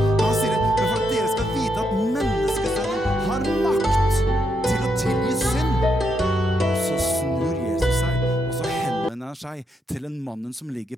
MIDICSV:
0, 0, Header, 1, 4, 480
1, 0, Start_track
1, 0, Key_signature, 1, "minor"
1, 0, Tempo, 790514
1, 368, Time_signature, 2, 2, 24, 8
1, 852, Tempo, 820793
1, 2292, Tempo, 783290
1, 4212, Tempo, 816327
1, 5439, End_track
2, 0, Start_track
2, 0, Title_t, "Nylon-string guitar"
2, 0, Program_c, 0, 24
2, 0, Note_on_c, 0, 51, 57
2, 135, Note_on_c, 0, 66, 47
2, 138, Note_on_c, 0, 71, 41
2, 142, Note_on_c, 0, 75, 50
2, 323, Note_off_c, 0, 66, 0
2, 325, Note_off_c, 0, 71, 0
2, 327, Note_off_c, 0, 75, 0
2, 357, Note_off_c, 0, 51, 0
2, 371, Note_on_c, 0, 57, 50
2, 607, Note_on_c, 0, 69, 43
2, 611, Note_on_c, 0, 72, 38
2, 614, Note_on_c, 0, 76, 44
2, 839, Note_off_c, 0, 57, 0
2, 856, Note_on_c, 0, 52, 52
2, 997, Note_off_c, 0, 69, 0
2, 998, Note_off_c, 0, 72, 0
2, 1000, Note_off_c, 0, 76, 0
2, 1089, Note_on_c, 0, 69, 36
2, 1091, Note_on_c, 0, 72, 35
2, 1096, Note_on_c, 0, 76, 43
2, 1283, Note_off_c, 0, 69, 0
2, 1285, Note_off_c, 0, 72, 0
2, 1286, Note_off_c, 0, 76, 0
2, 1321, Note_off_c, 0, 52, 0
2, 1327, Note_on_c, 0, 55, 45
2, 1572, Note_on_c, 0, 64, 36
2, 1576, Note_on_c, 0, 71, 48
2, 1799, Note_off_c, 0, 55, 0
2, 1811, Note_on_c, 0, 55, 55
2, 1958, Note_off_c, 0, 64, 0
2, 1960, Note_off_c, 0, 71, 0
2, 2057, Note_on_c, 0, 64, 41
2, 2057, Note_on_c, 0, 67, 36
2, 2060, Note_on_c, 0, 71, 46
2, 2245, Note_off_c, 0, 64, 0
2, 2246, Note_off_c, 0, 67, 0
2, 2247, Note_off_c, 0, 71, 0
2, 2275, Note_off_c, 0, 55, 0
2, 2293, Note_on_c, 0, 54, 47
2, 2539, Note_on_c, 0, 66, 44
2, 2539, Note_on_c, 0, 69, 42
2, 2544, Note_on_c, 0, 60, 46
2, 2762, Note_off_c, 0, 54, 0
2, 2780, Note_on_c, 0, 54, 58
2, 2919, Note_off_c, 0, 69, 0
2, 2920, Note_off_c, 0, 66, 0
2, 2923, Note_off_c, 0, 60, 0
2, 3018, Note_on_c, 0, 66, 44
2, 3021, Note_on_c, 0, 69, 40
2, 3023, Note_on_c, 0, 60, 49
2, 3205, Note_off_c, 0, 66, 0
2, 3206, Note_off_c, 0, 69, 0
2, 3208, Note_off_c, 0, 60, 0
2, 3237, Note_off_c, 0, 54, 0
2, 3257, Note_on_c, 0, 59, 51
2, 3486, Note_on_c, 0, 69, 50
2, 3491, Note_on_c, 0, 71, 39
2, 3492, Note_on_c, 0, 75, 52
2, 3714, Note_off_c, 0, 59, 0
2, 3729, Note_on_c, 0, 54, 59
2, 3871, Note_off_c, 0, 69, 0
2, 3872, Note_off_c, 0, 71, 0
2, 3874, Note_off_c, 0, 75, 0
2, 3967, Note_on_c, 0, 69, 45
2, 3969, Note_on_c, 0, 71, 40
2, 3974, Note_on_c, 0, 75, 46
2, 4163, Note_off_c, 0, 69, 0
2, 4163, Note_off_c, 0, 71, 0
2, 4167, Note_off_c, 0, 75, 0
2, 4199, Note_off_c, 0, 54, 0
2, 4217, Note_on_c, 0, 52, 43
2, 4451, Note_on_c, 0, 64, 40
2, 4451, Note_on_c, 0, 67, 40
2, 4455, Note_on_c, 0, 71, 43
2, 4675, Note_off_c, 0, 52, 0
2, 4686, Note_on_c, 0, 47, 45
2, 4832, Note_off_c, 0, 64, 0
2, 4833, Note_off_c, 0, 67, 0
2, 4835, Note_off_c, 0, 71, 0
2, 4926, Note_on_c, 0, 64, 35
2, 4930, Note_on_c, 0, 67, 32
2, 4932, Note_on_c, 0, 71, 43
2, 5120, Note_off_c, 0, 64, 0
2, 5123, Note_off_c, 0, 67, 0
2, 5124, Note_off_c, 0, 71, 0
2, 5155, Note_off_c, 0, 47, 0
2, 5167, Note_on_c, 0, 52, 41
2, 5408, Note_on_c, 0, 64, 45
2, 5411, Note_on_c, 0, 55, 41
2, 5415, Note_on_c, 0, 71, 47
2, 5439, Note_off_c, 0, 52, 0
2, 5439, Note_off_c, 0, 55, 0
2, 5439, Note_off_c, 0, 64, 0
2, 5439, Note_off_c, 0, 71, 0
2, 5439, End_track
3, 0, Start_track
3, 0, Title_t, "Twelve-string acoustic guitar"
3, 0, Program_c, 1, 25
3, 0, Note_on_c, 1, 67, 78
3, 112, Note_off_c, 1, 67, 0
3, 115, Note_on_c, 1, 69, 78
3, 454, Note_off_c, 1, 69, 0
3, 470, Note_on_c, 1, 71, 71
3, 579, Note_off_c, 1, 71, 0
3, 582, Note_on_c, 1, 69, 69
3, 825, Note_off_c, 1, 69, 0
3, 833, Note_on_c, 1, 69, 66
3, 1316, Note_off_c, 1, 69, 0
3, 1318, Note_on_c, 1, 67, 62
3, 1476, Note_off_c, 1, 67, 0
3, 1482, Note_on_c, 1, 69, 59
3, 1528, Note_off_c, 1, 69, 0
3, 1531, Note_on_c, 1, 67, 57
3, 1584, Note_off_c, 1, 67, 0
3, 1586, Note_on_c, 1, 66, 63
3, 1641, Note_off_c, 1, 66, 0
3, 1646, Note_on_c, 1, 67, 63
3, 1690, Note_off_c, 1, 67, 0
3, 1692, Note_on_c, 1, 66, 58
3, 2043, Note_off_c, 1, 66, 0
3, 2045, Note_on_c, 1, 67, 61
3, 2251, Note_off_c, 1, 67, 0
3, 2253, Note_on_c, 1, 71, 57
3, 2275, Note_off_c, 1, 71, 0
3, 2277, Note_on_c, 1, 69, 75
3, 2743, Note_off_c, 1, 69, 0
3, 2766, Note_on_c, 1, 71, 72
3, 3236, Note_off_c, 1, 71, 0
3, 3238, Note_on_c, 1, 69, 74
3, 3601, Note_off_c, 1, 69, 0
3, 3603, Note_on_c, 1, 67, 62
3, 3714, Note_off_c, 1, 67, 0
3, 3717, Note_on_c, 1, 66, 68
3, 3969, Note_on_c, 1, 64, 61
3, 3970, Note_off_c, 1, 66, 0
3, 4664, Note_off_c, 1, 64, 0
3, 4694, Note_on_c, 1, 71, 64
3, 5149, Note_off_c, 1, 71, 0
3, 5177, Note_on_c, 1, 67, 63
3, 5439, Note_off_c, 1, 67, 0
3, 5439, End_track
4, 0, Start_track
4, 0, Title_t, "Upright bass"
4, 0, Program_c, 2, 32
4, 0, Note_on_c, 2, 32, 88
4, 199, Note_off_c, 2, 32, 0
4, 364, Note_on_c, 2, 33, 75
4, 680, Note_off_c, 2, 33, 0
4, 844, Note_on_c, 2, 33, 68
4, 1160, Note_off_c, 2, 33, 0
4, 1328, Note_on_c, 2, 31, 73
4, 1644, Note_off_c, 2, 31, 0
4, 1812, Note_on_c, 2, 31, 71
4, 2123, Note_off_c, 2, 31, 0
4, 2288, Note_on_c, 2, 30, 77
4, 2603, Note_off_c, 2, 30, 0
4, 2772, Note_on_c, 2, 34, 89
4, 3081, Note_off_c, 2, 34, 0
4, 3242, Note_on_c, 2, 35, 83
4, 3553, Note_off_c, 2, 35, 0
4, 3718, Note_on_c, 2, 42, 82
4, 4037, Note_off_c, 2, 42, 0
4, 4204, Note_on_c, 2, 40, 75
4, 4515, Note_off_c, 2, 40, 0
4, 4683, Note_on_c, 2, 35, 72
4, 4998, Note_off_c, 2, 35, 0
4, 5439, End_track
0, 0, End_of_file